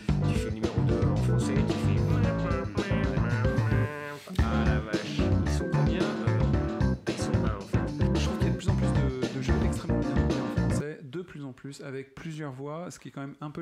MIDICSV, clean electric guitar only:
0, 0, Header, 1, 3, 480
1, 0, Start_track
1, 0, Tempo, 537153
1, 80, Time_signature, 4, 2, 24, 8
1, 9654, End_track
2, 0, Start_track
2, 0, Title_t, "Clean electric guitar"
2, 0, Program_c, 0, 27
2, 197, Note_on_c, 0, 71, 87
2, 199, Note_on_c, 0, 65, 81
2, 206, Note_on_c, 0, 62, 81
2, 211, Note_on_c, 0, 57, 78
2, 304, Note_off_c, 0, 57, 0
2, 305, Note_off_c, 0, 62, 0
2, 312, Note_off_c, 0, 65, 0
2, 318, Note_off_c, 0, 71, 0
2, 792, Note_on_c, 0, 57, 58
2, 798, Note_on_c, 0, 62, 73
2, 808, Note_on_c, 0, 65, 63
2, 814, Note_on_c, 0, 74, 75
2, 914, Note_off_c, 0, 74, 0
2, 917, Note_off_c, 0, 62, 0
2, 917, Note_off_c, 0, 65, 0
2, 918, Note_on_c, 0, 71, 64
2, 927, Note_on_c, 0, 62, 67
2, 928, Note_on_c, 0, 65, 57
2, 929, Note_off_c, 0, 57, 0
2, 940, Note_on_c, 0, 57, 51
2, 1023, Note_off_c, 0, 57, 0
2, 1027, Note_off_c, 0, 62, 0
2, 1028, Note_off_c, 0, 65, 0
2, 1032, Note_off_c, 0, 71, 0
2, 1258, Note_on_c, 0, 57, 89
2, 1265, Note_on_c, 0, 62, 85
2, 1268, Note_on_c, 0, 65, 82
2, 1271, Note_on_c, 0, 71, 93
2, 1381, Note_off_c, 0, 71, 0
2, 1386, Note_off_c, 0, 65, 0
2, 1392, Note_off_c, 0, 62, 0
2, 1456, Note_off_c, 0, 57, 0
2, 1511, Note_on_c, 0, 57, 82
2, 1516, Note_on_c, 0, 62, 85
2, 1523, Note_on_c, 0, 65, 92
2, 1525, Note_on_c, 0, 71, 78
2, 1703, Note_off_c, 0, 57, 0
2, 1705, Note_off_c, 0, 62, 0
2, 1709, Note_off_c, 0, 65, 0
2, 1710, Note_off_c, 0, 71, 0
2, 1869, Note_on_c, 0, 71, 59
2, 1875, Note_on_c, 0, 65, 62
2, 1878, Note_on_c, 0, 62, 59
2, 1888, Note_on_c, 0, 57, 53
2, 1976, Note_off_c, 0, 57, 0
2, 1987, Note_on_c, 0, 57, 81
2, 1993, Note_off_c, 0, 62, 0
2, 1996, Note_off_c, 0, 65, 0
2, 1996, Note_on_c, 0, 61, 89
2, 2000, Note_on_c, 0, 67, 89
2, 2002, Note_off_c, 0, 71, 0
2, 2006, Note_on_c, 0, 73, 86
2, 2213, Note_off_c, 0, 57, 0
2, 2217, Note_off_c, 0, 61, 0
2, 2219, Note_off_c, 0, 67, 0
2, 2222, Note_off_c, 0, 73, 0
2, 2594, Note_on_c, 0, 72, 101
2, 2601, Note_on_c, 0, 61, 86
2, 2603, Note_on_c, 0, 67, 89
2, 2612, Note_on_c, 0, 57, 70
2, 2708, Note_off_c, 0, 57, 0
2, 2712, Note_off_c, 0, 61, 0
2, 2716, Note_off_c, 0, 67, 0
2, 2720, Note_off_c, 0, 72, 0
2, 3074, Note_on_c, 0, 72, 97
2, 3085, Note_on_c, 0, 67, 84
2, 3088, Note_on_c, 0, 61, 81
2, 3096, Note_on_c, 0, 57, 66
2, 3190, Note_off_c, 0, 57, 0
2, 3196, Note_off_c, 0, 61, 0
2, 3199, Note_off_c, 0, 72, 0
2, 3201, Note_off_c, 0, 67, 0
2, 4031, Note_on_c, 0, 72, 91
2, 4038, Note_on_c, 0, 66, 81
2, 4040, Note_on_c, 0, 64, 81
2, 4047, Note_on_c, 0, 57, 82
2, 4139, Note_off_c, 0, 57, 0
2, 4141, Note_off_c, 0, 64, 0
2, 4147, Note_off_c, 0, 66, 0
2, 4150, Note_off_c, 0, 72, 0
2, 4627, Note_on_c, 0, 57, 64
2, 4633, Note_on_c, 0, 64, 60
2, 4639, Note_on_c, 0, 66, 75
2, 4642, Note_on_c, 0, 74, 75
2, 4742, Note_off_c, 0, 66, 0
2, 4742, Note_off_c, 0, 74, 0
2, 4746, Note_off_c, 0, 64, 0
2, 4746, Note_on_c, 0, 72, 53
2, 4750, Note_off_c, 0, 57, 0
2, 4752, Note_on_c, 0, 66, 52
2, 4756, Note_on_c, 0, 64, 51
2, 4761, Note_on_c, 0, 57, 49
2, 4865, Note_off_c, 0, 57, 0
2, 4869, Note_off_c, 0, 64, 0
2, 4872, Note_off_c, 0, 66, 0
2, 4879, Note_off_c, 0, 72, 0
2, 5125, Note_on_c, 0, 57, 78
2, 5126, Note_on_c, 0, 64, 90
2, 5138, Note_on_c, 0, 66, 99
2, 5142, Note_on_c, 0, 72, 93
2, 5227, Note_off_c, 0, 72, 0
2, 5235, Note_off_c, 0, 66, 0
2, 5239, Note_off_c, 0, 64, 0
2, 5308, Note_off_c, 0, 57, 0
2, 5356, Note_on_c, 0, 57, 76
2, 5366, Note_on_c, 0, 64, 82
2, 5372, Note_on_c, 0, 66, 103
2, 5377, Note_on_c, 0, 72, 82
2, 5543, Note_off_c, 0, 57, 0
2, 5548, Note_off_c, 0, 64, 0
2, 5552, Note_off_c, 0, 66, 0
2, 5554, Note_off_c, 0, 72, 0
2, 5706, Note_on_c, 0, 72, 66
2, 5715, Note_on_c, 0, 66, 58
2, 5718, Note_on_c, 0, 57, 48
2, 5718, Note_on_c, 0, 64, 50
2, 5819, Note_off_c, 0, 57, 0
2, 5827, Note_off_c, 0, 64, 0
2, 5828, Note_off_c, 0, 66, 0
2, 5830, Note_on_c, 0, 57, 85
2, 5838, Note_on_c, 0, 64, 98
2, 5838, Note_on_c, 0, 66, 98
2, 5842, Note_off_c, 0, 72, 0
2, 5845, Note_on_c, 0, 74, 87
2, 6053, Note_off_c, 0, 57, 0
2, 6057, Note_off_c, 0, 64, 0
2, 6057, Note_off_c, 0, 66, 0
2, 6061, Note_off_c, 0, 74, 0
2, 6424, Note_on_c, 0, 72, 103
2, 6426, Note_on_c, 0, 66, 84
2, 6433, Note_on_c, 0, 64, 86
2, 6437, Note_on_c, 0, 57, 73
2, 6531, Note_off_c, 0, 57, 0
2, 6536, Note_off_c, 0, 64, 0
2, 6541, Note_off_c, 0, 66, 0
2, 6545, Note_off_c, 0, 72, 0
2, 6909, Note_on_c, 0, 72, 95
2, 6912, Note_on_c, 0, 66, 86
2, 6918, Note_on_c, 0, 64, 88
2, 6923, Note_on_c, 0, 57, 75
2, 7016, Note_off_c, 0, 57, 0
2, 7021, Note_off_c, 0, 66, 0
2, 7022, Note_off_c, 0, 64, 0
2, 7024, Note_off_c, 0, 72, 0
2, 7389, Note_on_c, 0, 72, 77
2, 7397, Note_on_c, 0, 64, 67
2, 7399, Note_on_c, 0, 66, 74
2, 7404, Note_on_c, 0, 57, 69
2, 7499, Note_off_c, 0, 57, 0
2, 7503, Note_off_c, 0, 64, 0
2, 7511, Note_off_c, 0, 66, 0
2, 7511, Note_off_c, 0, 72, 0
2, 7880, Note_on_c, 0, 72, 94
2, 7883, Note_on_c, 0, 65, 89
2, 7885, Note_on_c, 0, 62, 91
2, 7889, Note_on_c, 0, 58, 71
2, 7989, Note_off_c, 0, 62, 0
2, 7990, Note_off_c, 0, 58, 0
2, 7994, Note_off_c, 0, 65, 0
2, 8000, Note_off_c, 0, 72, 0
2, 8482, Note_on_c, 0, 58, 69
2, 8491, Note_on_c, 0, 62, 70
2, 8496, Note_on_c, 0, 65, 63
2, 8504, Note_on_c, 0, 74, 76
2, 8601, Note_off_c, 0, 65, 0
2, 8607, Note_off_c, 0, 74, 0
2, 8608, Note_off_c, 0, 62, 0
2, 8610, Note_on_c, 0, 72, 62
2, 8612, Note_off_c, 0, 58, 0
2, 8612, Note_on_c, 0, 65, 61
2, 8619, Note_on_c, 0, 62, 53
2, 8623, Note_on_c, 0, 58, 52
2, 8715, Note_off_c, 0, 58, 0
2, 8715, Note_off_c, 0, 62, 0
2, 8723, Note_off_c, 0, 72, 0
2, 8724, Note_off_c, 0, 65, 0
2, 8957, Note_on_c, 0, 58, 83
2, 8968, Note_on_c, 0, 65, 100
2, 8969, Note_on_c, 0, 62, 88
2, 8975, Note_on_c, 0, 72, 84
2, 9077, Note_off_c, 0, 72, 0
2, 9082, Note_off_c, 0, 62, 0
2, 9083, Note_off_c, 0, 65, 0
2, 9146, Note_off_c, 0, 58, 0
2, 9201, Note_on_c, 0, 58, 85
2, 9204, Note_on_c, 0, 62, 96
2, 9210, Note_on_c, 0, 65, 87
2, 9219, Note_on_c, 0, 72, 96
2, 9388, Note_off_c, 0, 58, 0
2, 9390, Note_off_c, 0, 62, 0
2, 9393, Note_off_c, 0, 65, 0
2, 9398, Note_off_c, 0, 72, 0
2, 9567, Note_on_c, 0, 72, 67
2, 9573, Note_on_c, 0, 65, 58
2, 9578, Note_on_c, 0, 62, 53
2, 9583, Note_on_c, 0, 58, 60
2, 9654, Note_off_c, 0, 58, 0
2, 9654, Note_off_c, 0, 62, 0
2, 9654, Note_off_c, 0, 65, 0
2, 9654, Note_off_c, 0, 72, 0
2, 9654, End_track
3, 0, Start_track
3, 0, Title_t, "Muted clean electric guitar strokes"
3, 80, Note_on_c, 9, 29, 45
3, 170, Note_off_c, 9, 29, 0
3, 315, Note_on_c, 9, 29, 34
3, 404, Note_off_c, 9, 29, 0
3, 430, Note_on_c, 9, 29, 51
3, 519, Note_off_c, 9, 29, 0
3, 551, Note_on_c, 9, 29, 35
3, 640, Note_off_c, 9, 29, 0
3, 669, Note_on_c, 9, 29, 58
3, 759, Note_off_c, 9, 29, 0
3, 1034, Note_on_c, 9, 29, 38
3, 1123, Note_off_c, 9, 29, 0
3, 1149, Note_on_c, 9, 29, 45
3, 1238, Note_off_c, 9, 29, 0
3, 1392, Note_on_c, 9, 29, 45
3, 1481, Note_off_c, 9, 29, 0
3, 1757, Note_on_c, 9, 29, 53
3, 1847, Note_off_c, 9, 29, 0
3, 2352, Note_on_c, 9, 29, 46
3, 2441, Note_off_c, 9, 29, 0
3, 2471, Note_on_c, 9, 29, 44
3, 2560, Note_off_c, 9, 29, 0
3, 2718, Note_on_c, 9, 29, 38
3, 2808, Note_off_c, 9, 29, 0
3, 2829, Note_on_c, 9, 29, 53
3, 2919, Note_off_c, 9, 29, 0
3, 2950, Note_on_c, 9, 29, 53
3, 3040, Note_off_c, 9, 29, 0
3, 3201, Note_on_c, 9, 29, 39
3, 3290, Note_off_c, 9, 29, 0
3, 3324, Note_on_c, 9, 29, 37
3, 3414, Note_off_c, 9, 29, 0
3, 3919, Note_on_c, 9, 29, 44
3, 4008, Note_off_c, 9, 29, 0
3, 4150, Note_on_c, 9, 29, 42
3, 4239, Note_off_c, 9, 29, 0
3, 4280, Note_on_c, 9, 29, 42
3, 4369, Note_off_c, 9, 29, 0
3, 4385, Note_on_c, 9, 29, 40
3, 4474, Note_off_c, 9, 29, 0
3, 4509, Note_on_c, 9, 29, 48
3, 4599, Note_off_c, 9, 29, 0
3, 4876, Note_on_c, 9, 29, 55
3, 4965, Note_off_c, 9, 29, 0
3, 5002, Note_on_c, 9, 29, 47
3, 5091, Note_off_c, 9, 29, 0
3, 5237, Note_on_c, 9, 29, 48
3, 5327, Note_off_c, 9, 29, 0
3, 5605, Note_on_c, 9, 29, 37
3, 5695, Note_off_c, 9, 29, 0
3, 6178, Note_on_c, 9, 29, 46
3, 6267, Note_off_c, 9, 29, 0
3, 6315, Note_on_c, 9, 29, 42
3, 6404, Note_off_c, 9, 29, 0
3, 6542, Note_on_c, 9, 29, 46
3, 6631, Note_off_c, 9, 29, 0
3, 6675, Note_on_c, 9, 29, 48
3, 6764, Note_off_c, 9, 29, 0
3, 6791, Note_on_c, 9, 29, 47
3, 6880, Note_off_c, 9, 29, 0
3, 7026, Note_on_c, 9, 29, 36
3, 7116, Note_off_c, 9, 29, 0
3, 7144, Note_on_c, 9, 29, 55
3, 7234, Note_off_c, 9, 29, 0
3, 7262, Note_on_c, 9, 29, 47
3, 7351, Note_off_c, 9, 29, 0
3, 7509, Note_on_c, 9, 29, 39
3, 7599, Note_off_c, 9, 29, 0
3, 7633, Note_on_c, 9, 29, 52
3, 7722, Note_off_c, 9, 29, 0
3, 7758, Note_on_c, 9, 29, 43
3, 7847, Note_off_c, 9, 29, 0
3, 7999, Note_on_c, 9, 29, 48
3, 8089, Note_off_c, 9, 29, 0
3, 8112, Note_on_c, 9, 29, 45
3, 8201, Note_off_c, 9, 29, 0
3, 8243, Note_on_c, 9, 29, 35
3, 8332, Note_off_c, 9, 29, 0
3, 8356, Note_on_c, 9, 29, 60
3, 8445, Note_off_c, 9, 29, 0
3, 8725, Note_on_c, 9, 29, 46
3, 8815, Note_off_c, 9, 29, 0
3, 8856, Note_on_c, 9, 29, 47
3, 8945, Note_off_c, 9, 29, 0
3, 9087, Note_on_c, 9, 29, 46
3, 9177, Note_off_c, 9, 29, 0
3, 9450, Note_on_c, 9, 29, 44
3, 9539, Note_off_c, 9, 29, 0
3, 9654, End_track
0, 0, End_of_file